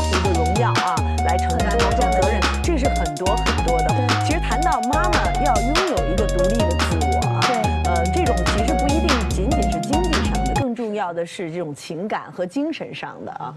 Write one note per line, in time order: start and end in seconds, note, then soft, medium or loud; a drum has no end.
0.00 0.24 D#2 loud
0.00 1.56 D#5 loud
0.00 0.23 A#5 loud
0.04 closed hi-hat medium
0.14 clap medium
0.14 closed hi-hat medium
0.25 0.54 D#2 loud
0.25 0.33 G#5 medium
0.25 closed hi-hat medium
0.35 0.52 F#5 medium
0.35 closed hi-hat medium
0.46 closed hi-hat medium
0.55 0.75 A#2 loud
0.55 0.73 G#5 loud
0.55 closed hi-hat medium
0.76 0.93 F#5 medium
0.76 clap loud
0.87 closed hi-hat medium
0.97 1.57 D#2 loud
0.97 1.14 G#5 medium
0.97 closed hi-hat medium
1.18 1.57 F#5 medium
1.18 closed hi-hat medium
1.29 closed hi-hat medium
1.39 closed hi-hat medium
1.50 closed hi-hat medium
1.60 1.80 A#1 loud
1.60 1.90 D#5 loud
1.60 1.99 F5 loud
1.60 closed hi-hat medium
1.71 closed hi-hat medium
1.80 1.91 A#1 loud
1.80 clap medium
1.80 closed hi-hat medium
1.91 2.21 A#1 loud
1.91 2.00 F5 medium
1.91 closed hi-hat medium
2.01 2.81 C#5 medium
2.01 2.19 F#5 medium
2.01 closed hi-hat medium
2.12 closed hi-hat medium
2.22 2.62 C#2 loud
2.22 2.81 G#5 medium
2.22 open hi-hat medium
2.43 clap loud
2.54 closed hi-hat medium
2.64 2.84 A#1 loud
2.64 closed hi-hat medium
2.85 3.05 A#1 loud
2.85 3.05 D#5 medium
2.85 3.02 F5 medium
2.85 closed hi-hat medium
2.96 closed hi-hat medium
3.06 3.25 F5 medium
3.06 closed hi-hat medium
3.17 closed hi-hat medium
3.26 3.49 G#1 loud
3.26 4.89 F#5 loud
3.26 3.56 A#5 loud
3.26 closed hi-hat medium
3.37 closed hi-hat medium
3.47 3.58 D#2 loud
3.47 clap medium
3.47 closed hi-hat medium
3.58 3.88 G#1 loud
3.58 3.66 G#5 medium
3.58 closed hi-hat medium
3.68 3.85 F#5 medium
3.68 closed hi-hat medium
3.79 closed hi-hat medium
3.89 4.29 G#2 loud
3.89 4.06 G#5 medium
3.89 closed hi-hat medium
4.10 4.27 F#5 medium
4.10 clap loud
4.21 closed hi-hat medium
4.31 4.71 G#1 loud
4.31 4.48 G#5 medium
4.31 closed hi-hat medium
4.51 4.90 F#5 loud
4.51 closed hi-hat medium
4.62 closed hi-hat medium
4.72 closed hi-hat medium
4.83 closed hi-hat medium
4.93 5.13 F#1 loud
4.93 5.23 D#5 loud
4.93 5.32 G#5 loud
4.93 closed hi-hat medium
5.04 closed hi-hat medium
5.14 5.24 F#1 loud
5.14 clap medium
5.14 closed hi-hat medium
5.25 5.54 F#1 loud
5.25 5.33 F5 medium
5.25 closed hi-hat medium
5.34 5.93 F#5 medium
5.34 5.52 F#5 medium
5.34 closed hi-hat medium
5.46 closed hi-hat medium
5.55 5.75 F#1 loud
5.55 5.73 F5 medium
5.55 open hi-hat medium
5.76 5.93 D#5 medium
5.76 clap loud
5.87 closed hi-hat medium
5.97 6.17 F1 loud
5.97 6.14 C#5 medium
5.97 6.17 F5 medium
5.97 closed hi-hat medium
6.18 6.58 F#1 loud
6.18 6.57 C#5 medium
6.18 6.38 D#5 medium
6.18 closed hi-hat medium
6.29 closed hi-hat medium
6.39 6.59 C#5 medium
6.39 closed hi-hat medium
6.44 closed hi-hat medium
6.50 closed hi-hat medium
6.55 closed hi-hat medium
6.60 6.90 D#2 loud
6.60 8.25 D#3 medium
6.60 8.25 F#3 medium
6.60 9.90 A#3 medium
6.60 8.25 F#4 medium
6.60 8.22 D#5 loud
6.60 6.90 A#5 loud
6.60 closed hi-hat medium
6.71 closed hi-hat medium
6.80 clap medium
6.80 closed hi-hat medium
6.91 7.21 D#2 loud
6.91 7.00 G#5 medium
6.91 closed hi-hat medium
7.01 7.18 F#5 medium
7.01 closed hi-hat medium
7.12 closed hi-hat medium
7.22 7.42 A#2 loud
7.22 7.39 G#5 medium
7.22 closed hi-hat medium
7.43 7.60 F#5 medium
7.43 clap loud
7.54 closed hi-hat medium
7.64 8.24 D#2 loud
7.64 7.81 G#5 medium
7.64 closed hi-hat medium
7.85 8.24 F#5 medium
7.85 closed hi-hat medium
7.96 closed hi-hat medium
8.05 closed hi-hat medium
8.17 closed hi-hat medium
8.26 8.46 A#1 loud
8.26 9.91 C#3 medium
8.26 10.62 G#3 medium
8.26 9.91 F4 medium
8.26 8.56 D#5 loud
8.26 8.66 F5 loud
8.26 closed hi-hat medium
8.37 closed hi-hat medium
8.47 8.58 A#1 loud
8.47 clap loud
8.47 closed hi-hat medium
8.58 8.88 A#1 loud
8.58 8.66 F5 medium
8.58 closed hi-hat medium
8.68 9.47 C#5 medium
8.68 8.85 F#5 medium
8.68 closed hi-hat medium
8.79 closed hi-hat medium
8.89 9.29 C#2 loud
8.89 9.48 G#5 medium
8.89 open hi-hat medium
9.10 clap loud
9.21 closed hi-hat medium
9.30 9.50 A#1 loud
9.30 closed hi-hat medium
9.51 9.71 A#1 loud
9.51 9.71 D#5 medium
9.51 9.68 F5 medium
9.51 closed hi-hat medium
9.62 closed hi-hat medium
9.72 9.92 F5 medium
9.72 closed hi-hat medium
9.83 closed hi-hat medium
9.93 10.15 G#1 loud
9.93 10.62 D#3 medium
9.93 10.62 B3 medium
9.93 10.62 F#4 medium
9.93 10.62 F#5 loud
9.93 10.23 A#5 loud
9.93 closed hi-hat medium
10.04 closed hi-hat medium
10.14 10.24 D#2 loud
10.14 clap medium
10.14 closed hi-hat medium
10.25 10.54 G#1 loud
10.25 10.33 G#5 medium
10.25 closed hi-hat medium
10.35 10.52 F#5 medium
10.35 closed hi-hat medium
10.46 closed hi-hat medium
10.55 10.62 G#2 loud
10.55 10.62 G#5 medium
10.55 closed hi-hat medium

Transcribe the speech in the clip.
家族的荣耀啊，来承担某种责任，这是很多很多的。对，其实谈到妈妈要拥有一个独立的自我啊，对，呃，这种其实不一定仅仅是经济上的，更重要的是这种情感和精神上的啊。